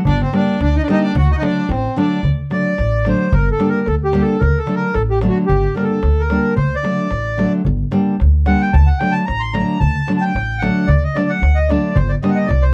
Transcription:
0.05 upright bass G1, accordion D4, violin D5, darbuka dum
0.20 accordion C4, violin C5, darbuka tek
0.33 nylon-string guitar D3 G3 A#3 D4, accordion D4, darbuka tek
0.37 violin D5
0.48 darbuka tek
0.60 upright bass D2, accordion D4, violin D5, darbuka tek
0.76 accordion D#4, violin D#5
0.82 accordion D4, violin D5
0.88 nylon-string guitar D3 G3 A#3 D4, accordion D#4, violin D#5, darbuka tek
1.04 accordion D4, violin D5
1.15 upright bass D2, accordion F#4, violin F#5, darbuka dum
1.34 accordion D#4 F#4, violin F#5
1.40 nylon-string guitar D3 F#3 A3 D4, accordion D4, violin D#5, darbuka tek
1.46 violin D5
1.59 darbuka tek
1.69 upright bass A1, accordion C4, darbuka tek
1.73 violin C5
1.86 darbuka tek
1.96 nylon-string guitar D3 F#3 A3 D4, accordion D4, darbuka tek
2.01 violin D5
2.12 darbuka tek
2.23 upright bass D2, darbuka dum
2.50 nylon-string guitar D3 F#3 A3 D4, accordion D5, darbuka tek
2.78 upright bass A1, darbuka tek
3.05 nylon-string guitar D3 F#3 A3 D4, accordion C5, darbuka tek
3.32 upright bass G1, accordion A#4, darbuka dum
3.51 accordion A4
3.59 nylon-string guitar D3 G3 A#3 D4, darbuka tek
3.69 accordion A#4
3.86 upright bass D2, accordion A4, darbuka tek
4.04 accordion G4
4.13 nylon-string guitar D3 G3 A#3 D4, darbuka tek
4.22 accordion A4
4.28 darbuka tek
4.40 upright bass D2, accordion A#4, darbuka dum
4.58 accordion A4
4.66 nylon-string guitar D3 F#3 A3 D4, darbuka tek
4.76 accordion A#4
4.94 upright bass A1, accordion A4, darbuka tek
5.10 accordion G4
5.21 nylon-string guitar D3 F#3 A3 D4, darbuka tek
5.29 accordion F#4
5.46 upright bass G1, accordion G4, darbuka dum
5.65 darbuka tek
5.75 nylon-string guitar D3 G3 A#3 D4, accordion A#4, darbuka tek
5.84 accordion A4
5.91 darbuka tek
6.03 upright bass D2, darbuka tek
6.20 accordion A#4
6.30 nylon-string guitar D3 G3 A#3 D4, darbuka tek
6.45 darbuka tek
6.56 upright bass D2, accordion C5, darbuka dum
6.75 accordion D5
6.83 nylon-string guitar D3 F#3 A3 D4, darbuka tek
7.11 upright bass A1, darbuka tek
7.37 nylon-string guitar D3 F#3 A3 D4, darbuka tek
7.65 upright bass G1, darbuka dum
7.91 nylon-string guitar D3 G3 A#3 D4, darbuka tek
8.20 upright bass D2, darbuka tek
8.46 nylon-string guitar D3 G3 A#3 D4, accordion F#5, darbuka tek
8.62 accordion G5, darbuka tek
8.73 upright bass D2, accordion A5, darbuka dum
8.87 accordion F#5
8.99 nylon-string guitar D3 F#3 A3 D4, accordion G5, darbuka tek
9.12 accordion A5
9.26 upright bass A1, accordion A#5, darbuka tek
9.40 accordion C6
9.53 nylon-string guitar D3 F#3 A3 D4, accordion A#5, darbuka tek
9.68 darbuka tek
9.79 upright bass D2, accordion A5, darbuka dum
9.95 darbuka tek
10.07 nylon-string guitar D3 F#3 A3 D4, darbuka tek
10.17 accordion A5
10.21 accordion G5, darbuka tek
10.35 upright bass A1, darbuka tek
10.50 darbuka tek
10.59 nylon-string guitar D3 F#3, accordion F#5, darbuka tek
10.63 nylon-string guitar A3 D4
10.77 darbuka tek
10.87 upright bass D2, accordion D5, darbuka dum
11.03 accordion D#5
11.15 nylon-string guitar D3 F#3 A3 D4, accordion D5, darbuka tek
11.29 accordion F#5
11.42 upright bass D2, darbuka tek
11.55 accordion D#5
11.68 nylon-string guitar D3 F#3 A3 D4, accordion D5, darbuka tek
11.95 upright bass G1, accordion C5, darbuka dum
12.09 accordion D5
12.22 nylon-string guitar D3 G3 A#3 D4, accordion D#5, darbuka tek
12.29 accordion F#5
12.35 accordion D#5
12.46 upright bass C2, accordion D5
12.51 darbuka tek
12.62 accordion C5

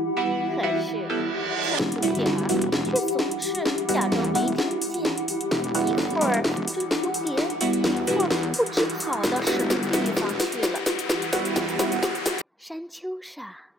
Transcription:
Already playing: ambient pad E4 G4 F#5
0.17 synth stab G3 B3 E4 F#4
0.63 synth stab G3 B3 E4 F#4
0.86 reverse cymbal
1.10 synth stab G3 B3 E4 A4
1.79 wobble bass E1, snare, riser
1.92 closed hi-hat
2.02 synth stab G3 B3 E4 F#4, open hi-hat
2.15 wobble bass G1, closed hi-hat
2.26 snare
2.38 closed hi-hat
2.49 wobble bass E1, synth stab G3 B3 E4 F#4, open hi-hat
2.62 closed hi-hat
2.72 snare
2.85 wobble bass E1, closed hi-hat
2.96 open hi-hat
3.08 closed hi-hat
3.19 snare
3.31 closed hi-hat
3.42 open hi-hat
3.55 closed hi-hat
3.65 snare
3.78 closed hi-hat
3.89 synth stab G3 B3 E4 F#4, open hi-hat
4.01 closed hi-hat
4.12 wobble bass E2, snare
4.24 closed hi-hat
4.35 wobble bass E1, synth stab G3 B3 E4 F#4, open hi-hat
4.48 closed hi-hat
4.58 snare
4.71 closed hi-hat
4.82 open hi-hat
4.94 closed hi-hat
5.05 snare
5.18 closed hi-hat
5.28 open hi-hat
5.41 closed hi-hat
5.51 wobble bass E1, snare
5.64 closed hi-hat
5.75 synth stab G3 B3 E4 F#4, open hi-hat
5.87 wobble bass G1, closed hi-hat
5.98 snare
6.10 closed hi-hat
6.21 wobble bass E1, synth stab G3 B3 E4 F#4, open hi-hat
6.34 closed hi-hat
6.44 snare
6.57 wobble bass E1, closed hi-hat
6.68 open hi-hat
6.80 closed hi-hat
6.91 snare
7.04 closed hi-hat
7.14 open hi-hat
7.27 closed hi-hat
7.37 snare
7.50 closed hi-hat
7.61 synth stab G3 B3 E4 F#4, open hi-hat
7.73 closed hi-hat
7.84 wobble bass E2, snare
7.97 closed hi-hat
8.07 wobble bass E1, synth stab G3 B3 E4 F#4, open hi-hat
8.20 closed hi-hat
8.30 wobble bass E2, snare
8.43 closed hi-hat
8.54 open hi-hat
8.66 closed hi-hat
8.77 snare
8.90 closed hi-hat
9.00 open hi-hat
9.13 closed hi-hat
9.24 wobble bass E1, snare, shaker
9.36 closed hi-hat, shaker
9.47 synth stab G3 B3 E4 F#4, snare, open hi-hat, shaker
9.59 wobble bass G1, closed hi-hat, shaker
9.70 snare, shaker
9.83 closed hi-hat, shaker
9.93 wobble bass E1, synth stab G3 B3 E4 F#4, snare, open hi-hat, shaker
10.06 closed hi-hat, shaker
10.17 snare, shaker
10.29 wobble bass E1, closed hi-hat, shaker
10.40 snare, open hi-hat, shaker
10.52 closed hi-hat, shaker
10.63 snare, shaker
10.76 closed hi-hat, shaker
10.86 snare, open hi-hat, shaker
10.99 closed hi-hat, shaker
11.09 snare, shaker
11.22 closed hi-hat, shaker
11.33 synth stab G3 B3 E4 F#4, snare, open hi-hat, shaker
11.45 closed hi-hat, shaker
11.56 wobble bass E2, snare, shaker
11.69 closed hi-hat, shaker
11.79 wobble bass E1, synth stab G3 B3 E4 F#4, snare, open hi-hat, shaker
11.92 closed hi-hat, shaker
12.03 snare, shaker
12.15 closed hi-hat, shaker
12.26 snare, open hi-hat, shaker
12.38 closed hi-hat

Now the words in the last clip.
可是小不点儿却总是假装没听见，一会儿追蝴蝶，一会儿不知跑到什么地方去了。山丘上